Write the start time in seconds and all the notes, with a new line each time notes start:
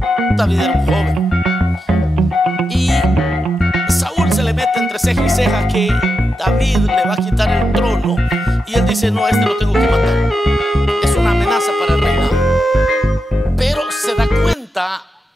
0.02 F#4 C5 F#5, muted clean electric guitar stroke
0.17 A#3 F#4 C5 F#5
0.30 G#2
0.46 F2, muted clean electric guitar stroke
0.58 C4 F#4 C5 F5
0.74 C#2, muted clean electric guitar stroke
0.87 D#2 D#3 F#4 C#5 F5
1.04 muted clean electric guitar stroke
1.17 F#3, muted clean electric guitar stroke
1.31 F2 F#4 C#5 F5
1.45 F#3 F#4 C#5 F5, muted fingered electric bass stroke
1.61 F2, muted clean electric guitar stroke
1.74 muted clean electric guitar stroke
1.89 F2 G#3 F#4 C#5 F5
2.02 D#2, muted clean electric guitar stroke
2.17 F#3, muted clean electric guitar stroke
2.31 F#4 C#5 F#5, muted clean electric guitar stroke
2.46 F3 F#4 C#5 F#5
2.59 F3
2.75 F2, muted clean electric guitar stroke
2.88 C2 F#4 C#5 F5, muted clean electric guitar stroke
3.03 C#2 F#3, muted clean electric guitar stroke
3.17 D#2 D#3 F#4 C#5 F5
3.33 muted clean electric guitar stroke
3.45 F3, muted clean electric guitar stroke
3.60 F2 F#4 C#5 F5
3.73 F3 F#4 C#5 F5, muted fingered electric bass stroke
3.89 F2, muted clean electric guitar stroke
4.02 muted clean electric guitar stroke
4.17 F2 F#3 F#4 C#5 F5
4.31 D#2 G#3, muted clean electric guitar stroke
4.46 muted clean electric guitar stroke
4.59 F#4 C#5 F#5, muted clean electric guitar stroke
4.75 A#3 F#4 C#5 F#5
5.03 F2, muted clean electric guitar stroke
5.17 F1 C#4 F#4 C#5 F5
5.33 F#1, muted clean electric guitar stroke
5.46 G#1 G#3 F#4 C5 F5
5.61 muted clean electric guitar stroke
5.74 F#3, muted clean electric guitar stroke
5.89 A#1 F#4 C5 F5
6.02 F#3 F#4 C5 F5
6.18 A#1, muted clean electric guitar stroke
6.32 muted clean electric guitar stroke
6.46 A#1 A#3 F#4 C5 F5
6.60 G#1
6.75 G#3, muted clean electric guitar stroke
6.88 F#4 C5 F#5, muted clean electric guitar stroke
7.04 F#3, muted clean electric guitar stroke
7.18 F#3
7.32 A#1, muted clean electric guitar stroke
7.46 F1 F#4 C5 F5, muted clean electric guitar stroke
7.60 F#1 A#3, muted clean electric guitar stroke
7.74 G#1 G#3 F#4 C5 F5
7.91 muted clean electric guitar stroke
8.03 F3, muted clean electric guitar stroke
8.17 A#1 F#4 C5 F5
8.31 F3 F#4 C5 F5
8.46 A#1, muted clean electric guitar stroke
8.59 muted clean electric guitar stroke
8.74 A#1 F#3 F#4 C5 F5
8.88 G#3, muted clean electric guitar stroke
9.03 G#2, muted clean electric guitar stroke
9.16 F#4 C5 F#5, muted clean electric guitar stroke
9.32 G#2 A#3 F#4 C5 F#5
9.46 G#4, muted clean electric guitar stroke
9.61 G#1, muted clean electric guitar stroke
9.74 A#1 C4 F#4 A#4 C5 F5
9.89 G#1 F#4 C5 F5
10.02 A#1 G#4 C#5 F5
10.30 G#4, muted clean electric guitar stroke
10.46 C#2 G#4 C#5 F5
10.59 G#4 C#5 F5, muted fingered electric bass stroke
10.75 C#2
10.87 G#4, muted clean electric guitar stroke
11.03 C#2 G#4 C#5 F5
11.15 A#1 F4, muted clean electric guitar stroke
11.32 muted clean electric guitar stroke
11.45 G#4 C#5 G5
11.60 G#4 C#5 G5
11.89 C#2, muted clean electric guitar stroke
12.02 F1 G#4 C#5 F5
12.17 G1, muted clean electric guitar stroke
12.30 F1 D#4 G#4 C5
12.59 muted clean electric guitar stroke
12.74 G#1 D#4 G#4 C5
12.88 D#4 G#4 C5
13.03 G#1
13.16 muted clean electric guitar stroke
13.31 G#1 D#4 G#4 C5
13.45 F1, muted clean electric guitar stroke
13.61 muted clean electric guitar stroke
13.74 D#4 G#4 D#5
13.89 D#4 G#4 D#5
14.04 G#4
14.18 G#1, muted clean electric guitar stroke
14.30 G1 D#4 G#4 A#4 C5
14.46 G#1, muted clean electric guitar stroke